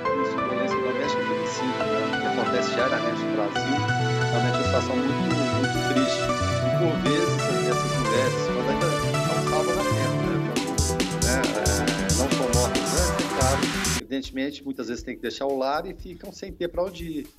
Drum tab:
HH |----------------|----------------|----------------|----------------|
SD |----------------|----------------|----------------|----------------|

HH |----------------|----------------|xxoxxxoxxxoxxxox|xxoxxooxxxo-xxox|
SD |----------------|----------------|o---o---o---o---|o---o---o---o---|